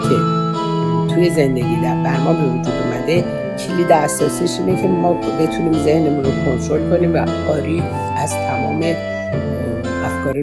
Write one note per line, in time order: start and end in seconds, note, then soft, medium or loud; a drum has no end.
0.00 0.55 E3 medium
0.00 0.52 E3 medium
0.00 0.53 A3 medium
0.00 0.58 A3 medium
0.00 0.53 E4 medium
0.00 0.54 B4 medium
0.00 0.55 E6 loud
0.00 frame drum medium
0.53 1.39 E3 medium
0.53 1.37 E3 medium
0.53 1.56 G#3 soft
0.53 1.35 G#3 medium
0.53 1.57 E4 soft
0.53 1.58 B4 soft
0.53 1.07 B5 medium
0.83 frame drum medium
1.08 1.57 E5 medium
1.08 frame drum medium
1.35 frame drum medium
1.61 2.66 E3 medium
1.61 2.61 E3 medium
1.61 2.66 B3 medium
1.61 1.76 G#5 medium
1.61 frame drum medium
1.75 2.16 A5 medium
2.14 2.51 G#3 soft
2.14 2.51 E4 soft
2.14 2.51 B4 medium
2.14 2.65 G#5 medium
2.39 frame drum soft
2.65 3.18 D3 medium
2.65 3.13 D3 medium
2.65 3.02 G#3 soft
2.65 2.90 C4 medium
2.65 3.02 E4 soft
2.65 3.03 B4 soft
2.65 3.16 E5 medium
2.91 3.17 B3 medium
3.16 4.15 C3 medium
3.16 4.21 C3 medium
3.16 3.43 A3 medium
3.16 3.67 D5 medium
3.16 frame drum medium
3.42 3.67 G3 medium
3.68 4.20 G3 medium
3.68 4.05 E4 soft
3.68 4.18 C5 medium
3.68 4.06 C5 soft
3.93 frame drum soft
4.18 4.66 B2 medium
4.18 4.69 B2 medium
4.18 4.72 D4 medium
4.18 4.56 E4 soft
4.18 4.56 C5 medium
4.18 4.69 E5 medium
4.70 5.69 A2 medium
4.70 5.74 A2 medium
4.70 5.21 C4 medium
4.70 4.85 G5 loud
4.70 frame drum medium
4.83 5.23 A5 medium
5.21 5.59 A3 soft
5.21 5.49 B3 medium
5.21 5.59 E4 soft
5.21 5.59 C5 soft
5.21 5.72 G5 medium
5.47 6.24 A3 medium
5.47 frame drum soft
5.72 6.23 F2 medium
5.72 6.20 F2 medium
5.72 6.10 E3 medium
5.72 6.10 A3 soft
5.72 6.10 C5 medium
5.72 6.23 F5 medium
6.24 6.74 E2 medium
6.24 6.71 E2 medium
6.24 6.71 A3 medium
6.24 6.77 A3 medium
6.24 6.72 E4 medium
6.24 6.72 B4 medium
6.24 6.53 E5 medium
6.24 frame drum medium
6.75 7.28 E2 medium
6.75 7.23 E2 soft
6.75 7.29 B3 medium
6.75 7.29 D5 medium
7.01 frame drum soft
7.26 7.80 F2 medium
7.26 7.74 F2 medium
7.26 7.64 G#3 medium
7.26 7.78 G#3 medium
7.26 7.64 E4 medium
7.26 7.64 B4 medium
7.26 7.61 E5 medium
7.78 9.28 G2 medium
7.78 9.32 G2 medium
7.78 8.11 B3 medium
7.78 7.91 G5 loud
7.78 frame drum medium
7.92 8.32 A5 loud
8.30 8.54 B3 medium
8.30 8.67 D4 medium
8.30 8.67 B4 soft
8.30 8.80 G5 loud
8.55 8.83 A3 medium
8.55 frame drum medium
8.81 9.34 G3 medium
8.81 9.18 D4 medium
8.81 9.19 B4 medium
8.81 9.34 E5 loud
9.32 10.33 F2 medium
9.32 9.58 A3 medium
9.32 9.84 D5 medium
9.32 frame drum medium
9.59 9.84 B3 medium
9.84 10.21 A3 soft
9.84 10.33 C4 medium
9.84 10.21 F4 soft
9.84 10.21 A4 medium
9.84 10.33 C5 medium
10.10 frame drum soft